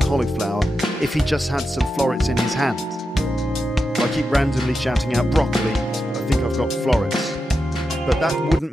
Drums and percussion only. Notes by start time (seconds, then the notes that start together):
0.01 kick, closed hi-hat, maracas
0.22 maracas
0.39 closed hi-hat, maracas
0.62 kick, maracas
0.79 finger snap, closed hi-hat, maracas
0.83 snare
1.01 snare, maracas
1.19 kick, closed hi-hat
1.40 maracas
1.58 closed hi-hat, maracas
1.79 kick, maracas
1.99 closed hi-hat
2.20 kick, maracas
2.37 finger snap, snare, closed hi-hat, maracas
2.59 maracas
2.77 closed hi-hat, maracas
2.99 maracas
3.17 kick, closed hi-hat, maracas
3.38 maracas
3.55 closed hi-hat, maracas
3.77 kick, maracas
3.95 finger snap, snare, closed hi-hat, maracas
4.17 maracas
4.34 kick, closed hi-hat
4.56 snare, maracas
4.75 closed hi-hat, maracas
4.96 kick, maracas
5.14 closed hi-hat
5.36 kick, maracas
5.53 finger snap, snare, closed hi-hat, maracas
5.75 kick, maracas
5.94 closed hi-hat, maracas
6.14 maracas
6.32 kick, closed hi-hat, maracas
6.53 maracas
6.70 closed hi-hat, maracas
6.93 kick, maracas
7.11 finger snap, snare, closed hi-hat, maracas
7.33 maracas
7.50 kick, closed hi-hat, maracas
7.72 snare, maracas
7.90 closed hi-hat, maracas
8.11 kick, maracas
8.29 closed hi-hat, maracas
8.52 kick, maracas